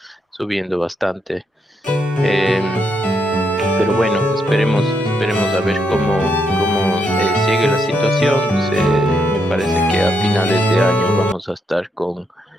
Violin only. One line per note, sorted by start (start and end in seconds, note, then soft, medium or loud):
1.87 1.95 B4 medium
2.16 2.76 A4 medium
2.75 3.05 F#5 medium
3.03 3.60 E5 medium
3.61 3.89 D5 medium
3.89 4.45 C#5 medium
4.46 5.31 B4 medium
5.33 5.62 E5 medium
5.62 6.19 C#5 medium
6.20 6.48 A5 medium
6.49 7.07 G5 medium
7.06 7.37 F#5 medium
7.35 7.90 E5 medium
7.91 8.75 D5 medium
8.76 8.84 C#5 medium
9.05 9.62 B4 medium
9.63 9.92 G#5 medium
9.91 10.50 F#5 medium
10.48 10.76 E5 medium
10.77 11.32 C#5 medium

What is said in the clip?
subiendo bastante. Em, pero bueno, esperemos, esperemos a ver cómo, cómo sigue la situación. Me parece que a finales de año vamos a estar con,